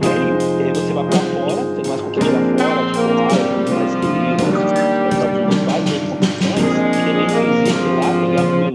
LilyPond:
<<
  \new Staff \with { instrumentName = "Grand piano" } { \time 6/8 \key bes \mixolydian \tempo 4. = 55 <aes ees' f' c''>4. <aes ees' f' c''>4. | <bes, aes c' d' bes'>4. <bes c' d' a' bes'>4. | <ees ges g d' g' bes'>4. <ees g d' g'>4. | <bes, aes c' d' bes'>4. <aes c' d' a' bes'>4. | }
  \new Staff \with { instrumentName = "Horn section" } { \time 6/8 \key bes \mixolydian << { r2. | r8 <c' c''>8 <bes bes'>8 <g g'>8 <f f'>4 | <g g'>2 r4 | <aes aes'>4 <bes bes'>8 <f f'>4. | } \\ { r2. | r2 <aes d'>4 | <bes d'>2 r4 | <c' d'>4. <aes d'>4. | } >> }
  \new Staff \with { instrumentName = "Tenor saxophone" } { \clef bass \time 6/8 \key bes \mixolydian r2. | r8 c'8 bes8 g8 f4 | g2 r4 | aes4 bes8 f4. | }
  \new Staff \with { instrumentName = "Fingered electric bass" } { \clef bass \time 6/8 \key bes \mixolydian f,,4. f,,8 g,,8 aes,,8 | bes,,4. g,,8 c,8 d,8 | ees,4. c,8 g,,8 aes,,8 | bes,,4. g,,8 aes,,8 bes,,8 | }
  \new DrumStaff \with { instrumentName = "Drums" } \drummode { \time 6/8 <hh bd>8 hh8 hh8 <hh sn>8 hh8 hh8 | <hh bd>8 hh8 hh8 <hh sn>8 hh8 <hh bd>8 | <hh bd>8 hh8 <hh bd>8 sn16 sn16 sn8 sn16 sn16 | <hh bd>8 hh8 hh8 <hh sn>8 hh8 <hh bd>8 | }
>>